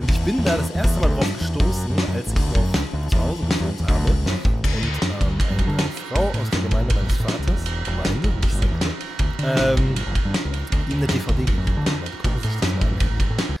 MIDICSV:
0, 0, Header, 1, 3, 480
1, 0, Start_track
1, 0, Key_signature, 2, "major"
1, 0, Tempo, 379987
1, 111, Time_signature, 4, 2, 24, 8
1, 17135, End_track
2, 0, Start_track
2, 0, Title_t, "Fingered electric bass"
2, 0, Program_c, 0, 33
2, 111, Note_on_c, 0, 40, 99
2, 328, Note_off_c, 0, 40, 0
2, 482, Note_on_c, 0, 40, 95
2, 693, Note_off_c, 0, 40, 0
2, 715, Note_on_c, 0, 40, 100
2, 820, Note_off_c, 0, 40, 0
2, 946, Note_on_c, 0, 40, 87
2, 1055, Note_off_c, 0, 40, 0
2, 1069, Note_on_c, 0, 40, 113
2, 1285, Note_off_c, 0, 40, 0
2, 1309, Note_on_c, 0, 38, 100
2, 1524, Note_off_c, 0, 38, 0
2, 1539, Note_on_c, 0, 43, 90
2, 1649, Note_off_c, 0, 43, 0
2, 1779, Note_on_c, 0, 40, 100
2, 1998, Note_off_c, 0, 40, 0
2, 2019, Note_on_c, 0, 42, 112
2, 2346, Note_off_c, 0, 42, 0
2, 2397, Note_on_c, 0, 42, 91
2, 2606, Note_off_c, 0, 42, 0
2, 2623, Note_on_c, 0, 42, 88
2, 2729, Note_off_c, 0, 42, 0
2, 2862, Note_on_c, 0, 33, 93
2, 2968, Note_off_c, 0, 33, 0
2, 2981, Note_on_c, 0, 38, 108
2, 3196, Note_off_c, 0, 38, 0
2, 3226, Note_on_c, 0, 42, 95
2, 3439, Note_off_c, 0, 42, 0
2, 3466, Note_on_c, 0, 37, 107
2, 3569, Note_off_c, 0, 37, 0
2, 3703, Note_on_c, 0, 38, 104
2, 3916, Note_off_c, 0, 38, 0
2, 3944, Note_on_c, 0, 40, 99
2, 4156, Note_off_c, 0, 40, 0
2, 4322, Note_on_c, 0, 40, 97
2, 4525, Note_off_c, 0, 40, 0
2, 4549, Note_on_c, 0, 40, 96
2, 4649, Note_off_c, 0, 40, 0
2, 4797, Note_on_c, 0, 40, 91
2, 4893, Note_off_c, 0, 40, 0
2, 4912, Note_on_c, 0, 38, 108
2, 5119, Note_off_c, 0, 38, 0
2, 5147, Note_on_c, 0, 37, 94
2, 5356, Note_off_c, 0, 37, 0
2, 5382, Note_on_c, 0, 42, 95
2, 5484, Note_off_c, 0, 42, 0
2, 5623, Note_on_c, 0, 33, 96
2, 5834, Note_off_c, 0, 33, 0
2, 5864, Note_on_c, 0, 38, 87
2, 5965, Note_off_c, 0, 38, 0
2, 6091, Note_on_c, 0, 38, 81
2, 6307, Note_off_c, 0, 38, 0
2, 6341, Note_on_c, 0, 42, 73
2, 6443, Note_off_c, 0, 42, 0
2, 6585, Note_on_c, 0, 38, 81
2, 6795, Note_off_c, 0, 38, 0
2, 6952, Note_on_c, 0, 42, 91
2, 7158, Note_off_c, 0, 42, 0
2, 7166, Note_on_c, 0, 50, 87
2, 7384, Note_off_c, 0, 50, 0
2, 7785, Note_on_c, 0, 33, 101
2, 7886, Note_off_c, 0, 33, 0
2, 8005, Note_on_c, 0, 45, 78
2, 8224, Note_off_c, 0, 45, 0
2, 8252, Note_on_c, 0, 42, 82
2, 8469, Note_off_c, 0, 42, 0
2, 8492, Note_on_c, 0, 33, 92
2, 8818, Note_off_c, 0, 33, 0
2, 8843, Note_on_c, 0, 33, 80
2, 8955, Note_off_c, 0, 33, 0
2, 9092, Note_on_c, 0, 45, 80
2, 9200, Note_off_c, 0, 45, 0
2, 9333, Note_on_c, 0, 37, 77
2, 9441, Note_off_c, 0, 37, 0
2, 9449, Note_on_c, 0, 28, 90
2, 9886, Note_off_c, 0, 28, 0
2, 9938, Note_on_c, 0, 28, 84
2, 10153, Note_off_c, 0, 28, 0
2, 10175, Note_on_c, 0, 31, 82
2, 10283, Note_off_c, 0, 31, 0
2, 10416, Note_on_c, 0, 28, 84
2, 10633, Note_off_c, 0, 28, 0
2, 10766, Note_on_c, 0, 31, 96
2, 10988, Note_off_c, 0, 31, 0
2, 11010, Note_on_c, 0, 40, 90
2, 11231, Note_off_c, 0, 40, 0
2, 11617, Note_on_c, 0, 38, 96
2, 11726, Note_off_c, 0, 38, 0
2, 11857, Note_on_c, 0, 50, 78
2, 12076, Note_off_c, 0, 50, 0
2, 12116, Note_on_c, 0, 33, 78
2, 12326, Note_off_c, 0, 33, 0
2, 12345, Note_on_c, 0, 31, 87
2, 12670, Note_off_c, 0, 31, 0
2, 12712, Note_on_c, 0, 31, 79
2, 12816, Note_off_c, 0, 31, 0
2, 12949, Note_on_c, 0, 43, 78
2, 13055, Note_off_c, 0, 43, 0
2, 13200, Note_on_c, 0, 37, 78
2, 13410, Note_off_c, 0, 37, 0
2, 13552, Note_on_c, 0, 38, 92
2, 13657, Note_off_c, 0, 38, 0
2, 13781, Note_on_c, 0, 38, 80
2, 14000, Note_off_c, 0, 38, 0
2, 14030, Note_on_c, 0, 42, 78
2, 14136, Note_off_c, 0, 42, 0
2, 14265, Note_on_c, 0, 38, 80
2, 14483, Note_off_c, 0, 38, 0
2, 14623, Note_on_c, 0, 42, 91
2, 14843, Note_off_c, 0, 42, 0
2, 14866, Note_on_c, 0, 50, 91
2, 15085, Note_off_c, 0, 50, 0
2, 15477, Note_on_c, 0, 33, 102
2, 15582, Note_off_c, 0, 33, 0
2, 15718, Note_on_c, 0, 45, 80
2, 15932, Note_off_c, 0, 45, 0
2, 15954, Note_on_c, 0, 42, 78
2, 16170, Note_off_c, 0, 42, 0
2, 16191, Note_on_c, 0, 33, 93
2, 16518, Note_off_c, 0, 33, 0
2, 16551, Note_on_c, 0, 33, 83
2, 16660, Note_off_c, 0, 33, 0
2, 16805, Note_on_c, 0, 45, 86
2, 16908, Note_off_c, 0, 45, 0
2, 17039, Note_on_c, 0, 37, 83
2, 17135, Note_off_c, 0, 37, 0
2, 17135, End_track
3, 0, Start_track
3, 0, Title_t, "Drums"
3, 99, Note_on_c, 9, 46, 72
3, 110, Note_on_c, 9, 36, 122
3, 225, Note_off_c, 9, 46, 0
3, 236, Note_off_c, 9, 36, 0
3, 587, Note_on_c, 9, 38, 113
3, 587, Note_on_c, 9, 46, 66
3, 713, Note_off_c, 9, 38, 0
3, 713, Note_off_c, 9, 46, 0
3, 1056, Note_on_c, 9, 46, 66
3, 1062, Note_on_c, 9, 36, 95
3, 1182, Note_off_c, 9, 46, 0
3, 1188, Note_off_c, 9, 36, 0
3, 1302, Note_on_c, 9, 36, 94
3, 1429, Note_off_c, 9, 36, 0
3, 1535, Note_on_c, 9, 38, 118
3, 1535, Note_on_c, 9, 46, 65
3, 1662, Note_off_c, 9, 38, 0
3, 1662, Note_off_c, 9, 46, 0
3, 2017, Note_on_c, 9, 46, 62
3, 2021, Note_on_c, 9, 36, 121
3, 2143, Note_off_c, 9, 46, 0
3, 2147, Note_off_c, 9, 36, 0
3, 2500, Note_on_c, 9, 38, 107
3, 2500, Note_on_c, 9, 46, 57
3, 2626, Note_off_c, 9, 38, 0
3, 2626, Note_off_c, 9, 46, 0
3, 2985, Note_on_c, 9, 36, 94
3, 2988, Note_on_c, 9, 46, 69
3, 3111, Note_off_c, 9, 36, 0
3, 3114, Note_off_c, 9, 46, 0
3, 3222, Note_on_c, 9, 36, 92
3, 3349, Note_off_c, 9, 36, 0
3, 3463, Note_on_c, 9, 38, 118
3, 3463, Note_on_c, 9, 46, 72
3, 3589, Note_off_c, 9, 38, 0
3, 3589, Note_off_c, 9, 46, 0
3, 3936, Note_on_c, 9, 46, 69
3, 3943, Note_on_c, 9, 36, 117
3, 4062, Note_off_c, 9, 46, 0
3, 4069, Note_off_c, 9, 36, 0
3, 4430, Note_on_c, 9, 38, 112
3, 4430, Note_on_c, 9, 46, 65
3, 4556, Note_off_c, 9, 38, 0
3, 4556, Note_off_c, 9, 46, 0
3, 4907, Note_on_c, 9, 36, 94
3, 4916, Note_on_c, 9, 46, 67
3, 5033, Note_off_c, 9, 36, 0
3, 5042, Note_off_c, 9, 46, 0
3, 5146, Note_on_c, 9, 36, 90
3, 5272, Note_off_c, 9, 36, 0
3, 5385, Note_on_c, 9, 38, 68
3, 5511, Note_off_c, 9, 38, 0
3, 5621, Note_on_c, 9, 36, 90
3, 5747, Note_off_c, 9, 36, 0
3, 5862, Note_on_c, 9, 36, 97
3, 5863, Note_on_c, 9, 49, 98
3, 5988, Note_off_c, 9, 36, 0
3, 5989, Note_off_c, 9, 49, 0
3, 6098, Note_on_c, 9, 51, 63
3, 6225, Note_off_c, 9, 51, 0
3, 6340, Note_on_c, 9, 38, 99
3, 6340, Note_on_c, 9, 51, 78
3, 6466, Note_off_c, 9, 38, 0
3, 6466, Note_off_c, 9, 51, 0
3, 6579, Note_on_c, 9, 36, 82
3, 6584, Note_on_c, 9, 51, 62
3, 6705, Note_off_c, 9, 36, 0
3, 6710, Note_off_c, 9, 51, 0
3, 6818, Note_on_c, 9, 36, 109
3, 6828, Note_on_c, 9, 51, 88
3, 6945, Note_off_c, 9, 36, 0
3, 6954, Note_off_c, 9, 51, 0
3, 7058, Note_on_c, 9, 36, 78
3, 7062, Note_on_c, 9, 51, 64
3, 7184, Note_off_c, 9, 36, 0
3, 7188, Note_off_c, 9, 51, 0
3, 7310, Note_on_c, 9, 38, 104
3, 7310, Note_on_c, 9, 51, 90
3, 7436, Note_off_c, 9, 38, 0
3, 7436, Note_off_c, 9, 51, 0
3, 7541, Note_on_c, 9, 51, 66
3, 7667, Note_off_c, 9, 51, 0
3, 7776, Note_on_c, 9, 36, 108
3, 7777, Note_on_c, 9, 51, 94
3, 7902, Note_off_c, 9, 36, 0
3, 7903, Note_off_c, 9, 51, 0
3, 8008, Note_on_c, 9, 51, 66
3, 8134, Note_off_c, 9, 51, 0
3, 8243, Note_on_c, 9, 38, 99
3, 8243, Note_on_c, 9, 51, 88
3, 8369, Note_off_c, 9, 38, 0
3, 8369, Note_off_c, 9, 51, 0
3, 8475, Note_on_c, 9, 51, 63
3, 8484, Note_on_c, 9, 36, 83
3, 8602, Note_off_c, 9, 51, 0
3, 8611, Note_off_c, 9, 36, 0
3, 8714, Note_on_c, 9, 51, 89
3, 8724, Note_on_c, 9, 36, 104
3, 8841, Note_off_c, 9, 51, 0
3, 8850, Note_off_c, 9, 36, 0
3, 8961, Note_on_c, 9, 51, 66
3, 8964, Note_on_c, 9, 36, 80
3, 9088, Note_off_c, 9, 51, 0
3, 9091, Note_off_c, 9, 36, 0
3, 9200, Note_on_c, 9, 38, 100
3, 9200, Note_on_c, 9, 51, 85
3, 9326, Note_off_c, 9, 38, 0
3, 9326, Note_off_c, 9, 51, 0
3, 9444, Note_on_c, 9, 36, 93
3, 9445, Note_on_c, 9, 51, 58
3, 9570, Note_off_c, 9, 36, 0
3, 9571, Note_off_c, 9, 51, 0
3, 9674, Note_on_c, 9, 51, 84
3, 9800, Note_off_c, 9, 51, 0
3, 9916, Note_on_c, 9, 51, 63
3, 10043, Note_off_c, 9, 51, 0
3, 10167, Note_on_c, 9, 38, 103
3, 10167, Note_on_c, 9, 51, 84
3, 10293, Note_off_c, 9, 38, 0
3, 10293, Note_off_c, 9, 51, 0
3, 10410, Note_on_c, 9, 51, 60
3, 10411, Note_on_c, 9, 36, 80
3, 10536, Note_off_c, 9, 51, 0
3, 10537, Note_off_c, 9, 36, 0
3, 10641, Note_on_c, 9, 51, 83
3, 10649, Note_on_c, 9, 36, 106
3, 10768, Note_off_c, 9, 51, 0
3, 10775, Note_off_c, 9, 36, 0
3, 10888, Note_on_c, 9, 51, 63
3, 10894, Note_on_c, 9, 36, 81
3, 11014, Note_off_c, 9, 51, 0
3, 11021, Note_off_c, 9, 36, 0
3, 11132, Note_on_c, 9, 38, 103
3, 11132, Note_on_c, 9, 51, 85
3, 11258, Note_off_c, 9, 38, 0
3, 11258, Note_off_c, 9, 51, 0
3, 11376, Note_on_c, 9, 51, 66
3, 11502, Note_off_c, 9, 51, 0
3, 11608, Note_on_c, 9, 51, 88
3, 11616, Note_on_c, 9, 36, 99
3, 11735, Note_off_c, 9, 51, 0
3, 11742, Note_off_c, 9, 36, 0
3, 11860, Note_on_c, 9, 51, 68
3, 11987, Note_off_c, 9, 51, 0
3, 12089, Note_on_c, 9, 38, 98
3, 12089, Note_on_c, 9, 51, 88
3, 12215, Note_off_c, 9, 38, 0
3, 12215, Note_off_c, 9, 51, 0
3, 12343, Note_on_c, 9, 51, 67
3, 12344, Note_on_c, 9, 36, 96
3, 12470, Note_off_c, 9, 36, 0
3, 12470, Note_off_c, 9, 51, 0
3, 12585, Note_on_c, 9, 51, 92
3, 12711, Note_off_c, 9, 51, 0
3, 12826, Note_on_c, 9, 36, 79
3, 12827, Note_on_c, 9, 51, 65
3, 12952, Note_off_c, 9, 36, 0
3, 12953, Note_off_c, 9, 51, 0
3, 13065, Note_on_c, 9, 38, 102
3, 13065, Note_on_c, 9, 51, 89
3, 13192, Note_off_c, 9, 38, 0
3, 13192, Note_off_c, 9, 51, 0
3, 13309, Note_on_c, 9, 51, 64
3, 13435, Note_off_c, 9, 51, 0
3, 13542, Note_on_c, 9, 51, 89
3, 13546, Note_on_c, 9, 36, 110
3, 13668, Note_off_c, 9, 51, 0
3, 13672, Note_off_c, 9, 36, 0
3, 13777, Note_on_c, 9, 51, 62
3, 13904, Note_off_c, 9, 51, 0
3, 14007, Note_on_c, 9, 38, 101
3, 14007, Note_on_c, 9, 51, 85
3, 14134, Note_off_c, 9, 38, 0
3, 14134, Note_off_c, 9, 51, 0
3, 14258, Note_on_c, 9, 51, 61
3, 14261, Note_on_c, 9, 36, 75
3, 14384, Note_off_c, 9, 51, 0
3, 14387, Note_off_c, 9, 36, 0
3, 14489, Note_on_c, 9, 51, 83
3, 14499, Note_on_c, 9, 36, 107
3, 14615, Note_off_c, 9, 51, 0
3, 14625, Note_off_c, 9, 36, 0
3, 14740, Note_on_c, 9, 51, 59
3, 14743, Note_on_c, 9, 36, 78
3, 14867, Note_off_c, 9, 51, 0
3, 14870, Note_off_c, 9, 36, 0
3, 14986, Note_on_c, 9, 38, 107
3, 14986, Note_on_c, 9, 51, 87
3, 15112, Note_off_c, 9, 38, 0
3, 15112, Note_off_c, 9, 51, 0
3, 15236, Note_on_c, 9, 51, 66
3, 15362, Note_off_c, 9, 51, 0
3, 15467, Note_on_c, 9, 36, 105
3, 15469, Note_on_c, 9, 51, 86
3, 15593, Note_off_c, 9, 36, 0
3, 15596, Note_off_c, 9, 51, 0
3, 15702, Note_on_c, 9, 51, 67
3, 15828, Note_off_c, 9, 51, 0
3, 15945, Note_on_c, 9, 38, 97
3, 15945, Note_on_c, 9, 51, 87
3, 16072, Note_off_c, 9, 38, 0
3, 16072, Note_off_c, 9, 51, 0
3, 16185, Note_on_c, 9, 51, 65
3, 16187, Note_on_c, 9, 36, 82
3, 16311, Note_off_c, 9, 51, 0
3, 16313, Note_off_c, 9, 36, 0
3, 16424, Note_on_c, 9, 51, 94
3, 16429, Note_on_c, 9, 36, 103
3, 16550, Note_off_c, 9, 51, 0
3, 16555, Note_off_c, 9, 36, 0
3, 16672, Note_on_c, 9, 36, 83
3, 16673, Note_on_c, 9, 51, 69
3, 16798, Note_off_c, 9, 36, 0
3, 16799, Note_off_c, 9, 51, 0
3, 16908, Note_on_c, 9, 38, 102
3, 16908, Note_on_c, 9, 51, 94
3, 17034, Note_off_c, 9, 38, 0
3, 17034, Note_off_c, 9, 51, 0
3, 17135, End_track
0, 0, End_of_file